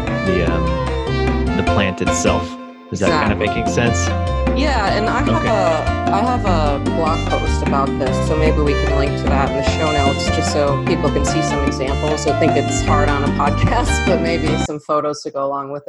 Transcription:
Already playing: E4
0.07 C2 C3 E3 A#3 C4 E4 D5, high bongo, high conga, claves
0.26 A#3 C4 E4 G4, high conga
0.37 C2
0.47 C3 E3 A#3 C4 E4 C5, high bongo, high conga
0.66 A#4, high conga, claves
0.77 C2
0.86 E4 A#4, muted nylon-string guitar stroke, high bongo, high conga
1.06 C2 A#3 C4 E4 G4, high conga
1.26 C3 E3 A#3 C4 E4, high bongo, low bongo, high conga, claves
1.46 E2 A#3 C4 E4 A4 F5, high conga
1.67 F2 A3 C4 F4 A4 C5, high bongo, high conga, claves
2.06 F2 A3 C4 F4 A4 C5, high bongo, high conga, claves
2.26 F2 A3 C4 F4 A4 C5, high bongo, high conga, claves
3.06 F2 A3 C4 F4 A4 C5, high bongo, high conga, claves
3.26 F2 C3 F3 A3 C4 F4, high bongo, high conga, claves
3.46 A3 C4 F4, high conga
3.57 F2
3.65 C3 F3 A3 C4 F4 C5, high bongo, high conga
3.70 C5
3.86 F2 D5 F5, high conga, low conga, claves
4.06 muted nylon-string guitar stroke, high bongo, high conga, low conga
4.10 C5
4.26 C2 A3 C4 F4 C5, high conga
4.45 C3 F3 A3 C4 F4, high bongo, low bongo, high conga, claves
4.66 A3 C4 F4 A#4
4.77 F2
4.86 A#1 D3 A#3 D4 F4, high bongo
5.06 A#3 D4 F4 D5, high bongo, high conga
5.17 A#1
5.26 D3 A#3 D4 F4 D5, high bongo, high conga, claves
5.46 A#1 A#4 E5, high conga
5.66 muted nylon-string guitar stroke, high bongo, high conga
5.72 D5
5.86 F2 A#3 D4 F4, high bongo, high conga, claves
6.06 D3 A#3 D4 F4, high bongo, low bongo, high conga
6.26 A#3 D4 F4 G4, high bongo
6.36 G1
6.45 G1 D3 G3 A#3 D4 G4, high bongo, high conga, claves
6.66 A#3 D4 G4, high conga
6.76 G1
6.86 D3 G3 A#3 D4 G4 A#4, high bongo, high conga
6.91 E5
7.06 G1 D5 F5, high conga, low conga, claves
7.25 muted nylon-string guitar stroke, high bongo, high conga
7.30 G5
7.45 D2 A#3 D4 G4 A#4, high conga
7.65 D3 G3 A#3 D4 G4, high bongo, low bongo, high conga, claves
7.85 A#3 D4 G4, high conga
7.96 A#1
8.06 C2 C3 E3 G3 C4 E4, high bongo
8.10 C5
8.26 G3 C4 E4 A#4 C5, high bongo, high conga
8.36 C2
8.46 C3 E3 G3 C4 E4 C5, high bongo, high conga, claves
8.66 C2 G4 D5, high conga
8.86 E5, muted nylon-string guitar stroke, high bongo, high conga
9.06 C2 G3 C4 E4 G4, high bongo, high conga, claves
9.26 D2 C3 E3 G3 C4 E4, high bongo, low bongo, high conga
9.30 C5
9.46 E2 G3 C4 E4 A4 E5, high bongo
9.66 F2 C3 F3 A3 C4 F4 F5, high bongo, high conga, claves
9.86 A3 C4 F4, high conga
9.97 F2
10.06 C3 F3 A3 C4 F4 C5, high bongo, high conga
10.26 F2 D5 F5, high conga, low conga, claves
10.46 C5, muted nylon-string guitar stroke, high bongo, high conga, low conga
10.66 C2 A3 C4 F4 C5, high conga
10.87 C3 F3 A3 C4 F4 A4, high bongo, low bongo, high conga, claves
11.06 A3 C4 F4 A4 C5, high conga
11.17 D2
11.27 D2 D3 A3 D4 F4 D5, high bongo
11.47 A3 D4 F4 A4 D5, high bongo, high conga
11.57 D2
11.67 D3 A3 D4 F4, high bongo, high conga, claves
11.87 D2 A4 F5, high conga
12.07 D5, muted nylon-string guitar stroke, high bongo, high conga
12.26 A1 A3 D4 F4 E5, high bongo, high conga, claves
12.46 D3 A3 D4 F4, high bongo, low bongo, high conga
12.51 F5
12.66 A3 D4 F4 G4, high bongo, high conga
12.77 G#1
12.86 G1 D3 G3 A#3 D4 G4, high bongo, claves
12.92 D5
13.07 A#3 D4 G4, high conga
13.16 G1
13.25 D3 G3 A#3 D4 G4 A#4, high bongo, high conga
13.46 G1 D5, high conga, low conga, claves
13.66 muted nylon-string guitar stroke, high bongo, high conga
13.85 D2 A#3 D4 G4 A#4 G5, high conga
14.06 D3 G3 A#3 D4 G4, high bongo, low bongo, high conga, claves
14.10 E5
14.26 A#3 D4 G4 F5, high conga
14.36 E1
14.45 C2 C3 E3 G3 C4 E4, high bongo, high conga
14.50 G5
14.60 high bongo

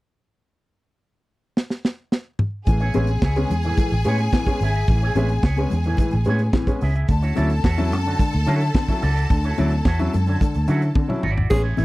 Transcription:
1.57 snare
1.70 snare
1.85 snare
2.12 snare
2.39 mid tom
2.67 A1 A2 E3 G#4 G#5, muted clean electric guitar stroke, kick, closed hi-hat, muted conga
2.80 B3 C#4 E4 G#4 C#5, closed hi-hat
2.94 A1 G#3 B3 C#4 E4 G#4 E5, closed hi-hat, muted conga, high conga
3.07 muted clean electric guitar stroke, closed hi-hat
3.22 C#2 E4 G#4 C#5, kick, snare, muted conga
3.36 G#3 B3 C#4, muted clean electric guitar stroke, closed hi-hat, high conga
3.50 E2, muted clean electric guitar stroke, closed hi-hat, muted conga, low conga
3.63 A2 E3 E4 G#4 C#5, closed hi-hat
3.77 A2 E3, muted clean electric guitar stroke, kick, closed hi-hat, muted conga, low conga
3.90 A1, muted clean electric guitar stroke, closed hi-hat
4.04 A2 G#3 B3 C#4 E4 G#4 C#5, closed hi-hat, muted conga
4.19 B3 C#4, muted clean electric guitar stroke, closed hi-hat
4.33 A2 E3, muted clean electric guitar stroke, kick, snare, muted conga, high conga
4.47 G#3 B3 C#4, muted clean electric guitar stroke, kick, closed hi-hat
4.61 G#1 B3 C#4 E4 G#4 E5, open hi-hat, muted conga
4.75 E4 G#4 E5, closed hi-hat
4.88 A1 A2 E3, muted clean electric guitar stroke, kick, closed hi-hat
5.01 B3 C#4 E4 G#4 C#5, closed hi-hat
5.15 A1 G#3 B3 C#4 E4 G#4 E5, closed hi-hat, high conga
5.29 muted clean electric guitar stroke, closed hi-hat
5.43 C#2 E4 G#4 C#5, kick, snare
5.57 G#3 B3 C#4, muted clean electric guitar stroke, closed hi-hat, high conga
5.70 E2, muted clean electric guitar stroke, closed hi-hat, muted conga, low conga
5.84 A2 E3 E4 G#4 C#5, closed hi-hat
5.97 A2 E3, muted clean electric guitar stroke, kick, closed hi-hat, muted conga, low conga
6.11 A1, muted clean electric guitar stroke, closed hi-hat
6.25 A2 G#3 B3 C#4 E4, closed hi-hat, muted conga
6.29 G#4 C#5
6.39 B3 C#4, muted clean electric guitar stroke, closed hi-hat
6.53 A2 E3, muted clean electric guitar stroke, kick, snare, muted conga, high conga
6.67 G#3 B3 C#4, muted clean electric guitar stroke, kick, closed hi-hat
6.81 C#2 B3 C#4 E4 G#4 E5, open hi-hat
6.95 E4 G#4 E5, closed hi-hat
7.08 D2 D3 A4 A5, muted clean electric guitar stroke, kick, closed hi-hat, muted conga
7.22 C#4 E4 F#4 C#5, closed hi-hat
7.36 D2 F#3 C#4 E4 F#4 D5, closed hi-hat, high conga
7.50 muted clean electric guitar stroke, closed hi-hat
7.64 E2 E4 F#4 C#5, kick, snare, muted conga
7.78 F#3 C#4 E4, muted clean electric guitar stroke, closed hi-hat, high conga
7.92 F#2, muted clean electric guitar stroke, closed hi-hat, low conga
8.05 D3 E4 F#4 C#5, closed hi-hat
8.19 D3, muted clean electric guitar stroke, kick, closed hi-hat, low conga
8.33 D2, muted clean electric guitar stroke, closed hi-hat
8.46 D3 F#3 C#4 E4 F#4 C#5, closed hi-hat
8.60 C#4 E4, muted clean electric guitar stroke, closed hi-hat
8.75 D3, muted clean electric guitar stroke, kick, snare, muted conga, high conga
8.88 F#3 C#4 E4, muted clean electric guitar stroke, kick, closed hi-hat
9.01 C#2 C#4 E4 F#4 D5, snare, open hi-hat, muted conga
9.15 E4 F#4 D5, closed hi-hat
9.30 D2 D3, muted clean electric guitar stroke, kick, closed hi-hat, muted conga
9.44 C#4 E4 F#4 C#5, closed hi-hat
9.58 D2 F#3 C#4 E4 F#4 D5, closed hi-hat, high conga
9.71 muted clean electric guitar stroke, closed hi-hat
9.85 E2 E4 F#4 C#5, kick, snare, muted conga
9.99 F#3 C#4 E4, muted clean electric guitar stroke, closed hi-hat, high conga
10.14 F#2, muted clean electric guitar stroke, closed hi-hat, low conga
10.27 D3 E4 F#4 C#5, closed hi-hat
10.41 D3, muted clean electric guitar stroke, kick, closed hi-hat, muted conga, low conga
10.54 D2, muted clean electric guitar stroke, closed hi-hat
10.68 D3 F#3 C#4 E4 F#4 C#5, closed hi-hat
10.82 C#4 E4, muted clean electric guitar stroke, closed hi-hat
10.95 D3, muted clean electric guitar stroke, kick, high tom, muted conga, high conga
11.08 F#3 C#4 E4, muted clean electric guitar stroke, mid tom, high conga
11.22 G#1 C#4 E4 F#4 D5, mid tom, muted conga
11.36 E4 F#4 D5, floor tom
11.50 A1 G#3 B3 C#4 G#4, muted clean electric guitar stroke, kick, crash, low conga
11.63 E4 G#4 C#5
11.77 A1 A2 E3 E4 G#4 C#5, closed hi-hat, muted conga, high conga

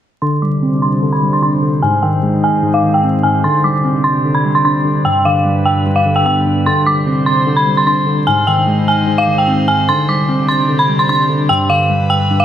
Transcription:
0.22 C3 D3 G3 D4 C5 C6
0.42 G3 D6
0.62 C4
0.82 C6
1.02 D3
1.12 B5
1.23 G3
1.33 C6
1.42 D4 C6
1.62 D3
1.82 G#2 G#3 D#4 G#5
2.03 D#3 G5
2.23 G#3
2.44 G#5
2.63 G#2
2.74 F5
2.83 D#3
2.94 G5
3.04 C4
3.23 G#2 G#5
3.44 C3 D3 G3 D4 C6
3.64 G3 D6
3.84 C4
4.04 C6
4.25 D3
4.34 B5
4.45 G3
4.55 C6
4.64 D4 C6
4.85 D3
5.05 G2 G3 B4 G5
5.25 D3 F5
5.45 G3
5.65 G5
5.86 G2
5.96 F5
6.06 D3
6.16 G5
6.25 B3 G5
6.46 G2
6.66 C3 D3 C5 C6
6.86 G3 D6
7.07 C4
7.26 C6
7.47 D3
7.57 B5
7.67 G3
7.77 C6
7.87 D4 C6
8.07 D3
8.27 G#2 G#3 D#4 C5 G#5
8.47 D#3 G5
8.67 G#3
8.88 G#5
9.07 G#2
9.18 F5
9.27 D#3
9.38 G5
9.48 C4
9.68 G#2 G#5
9.88 C3 D3 G3 D4 C6
10.08 G3 D6
10.29 C4
10.48 C6
10.69 D3
10.79 B5
10.89 G3
10.99 C6
11.09 D4 C6
11.29 D3
11.49 G2 B4 G5
11.69 D3 F5
11.90 G3
12.10 G5
12.30 G2
12.40 F5

